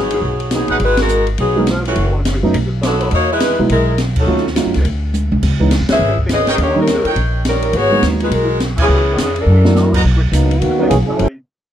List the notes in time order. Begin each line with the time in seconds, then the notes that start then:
Already playing: G1 F#3 B3 D#4 G#4
0.11 ride
0.22 B1
0.40 ride
0.51 F#3 A#3 B3 D#4 G#4, snare, hi-hat pedal, ride
0.55 F#3
0.68 A1 D#4 G#4 B4 F#5, ride
0.80 G#1 G#3 D#4 F#4 B4, ride
0.97 D#4 F#4 A#4, snare, ride
1.01 G#3
1.08 hi-hat pedal
1.27 ride
1.38 B1 F#3 B3 D#4 G#4, ride
1.56 F#3 G#3 A#3 B3 D#4
1.67 snare, hi-hat pedal, ride
1.85 E3 A3 C#4 F#4, ride
1.96 F#1, ride
2.25 snare, hi-hat pedal, ride
2.43 F#2 F#3 A3 B3 C#4 D#4
2.54 B1, ride
2.83 F#3 B3 D#4 A4, snare, hi-hat pedal, ride
3.01 ride
3.11 E2 A#3 D#4 F#4 C#5, ride
3.32 G#3 D#4 E4 B4
3.40 snare, hi-hat pedal, ride
3.59 B2 F#3 G#3 B3 D#4 E4
3.69 B1 G#3 D#4 E4 A#4, ride
3.98 snare, hi-hat pedal, ride
4.16 F#3 C#4 D#4 A4, kick, crash
4.27 D#2 F#3 A3 C#4 D#4 F4
4.37 snare
4.47 snare
4.55 F#3 A3 C#4 D#4 F4, snare, hi-hat pedal, ride
4.66 F#2
4.74 C#2, snare, ride
4.85 D2, ride
5.14 hi-hat pedal, high tom
5.31 C2, high tom
5.43 C#2, kick, snare, crash
5.60 E3 G#3 B3 C#4 D#4, kick
5.71 snare, hi-hat pedal, ride
5.81 E2
5.89 D2 C#4 G#4 B4 E5, snare, ride
5.99 G#1
6.18 kick
6.29 C#4 G#4 B4 D#5, snare, hi-hat pedal, ride
6.47 D#4 A#4 C#5 G5, snare, ride
6.58 D#2 A#3 D#4, ride
6.62 G4 C#5
6.75 D#3 G3 A#3 C#4 D#4
6.80 G3 C#4 D#4 A#4
6.87 snare, hi-hat pedal, ride
7.05 D#4 A#4 C#5 G5, muted upright bass stroke, ride
7.16 A#1, ride
7.45 G3 C#4 D#4 A#4, snare, hi-hat pedal, ride
7.62 ride
7.73 G#1 B3 F#4 G#4 C#5, ride
7.91 F#3 G#3 A#3 B3 D#4
8.02 D#2, snare, hi-hat pedal, ride
8.20 G#3 D#4 F#4 B4, ride
8.31 B1 G#3 D#4 F#4 A#4, ride
8.60 snare, hi-hat pedal, ride
8.78 E3 B3 C#4 E4 G#4 B4 C#5 G#5, kick, crash
8.88 C#2
9.17 F2, snare, hi-hat pedal, ride
9.21 E3 B3 C#4 G#4
9.36 ride
9.41 E3 D4 A4 A#4
9.46 F#2
9.64 F#3 A3 A#3 D4 E4, snare
9.76 snare, hi-hat pedal
9.94 F#4 B4 D#5 A#5, kick, crash
10.04 B1
10.32 C#2 F#3 A#3 B3 D#4, hi-hat pedal, ride
10.51 ride
10.59 D#2 D#3 A#3 B3 F#4, ride
10.79 F#3 A#3 B3 C#4 D#4
10.88 B1 E3 A#3 C#4 G#4, hi-hat pedal, ride
11.07 F#3 C#4 E4 A4, muted upright bass stroke
11.19 F#1, ride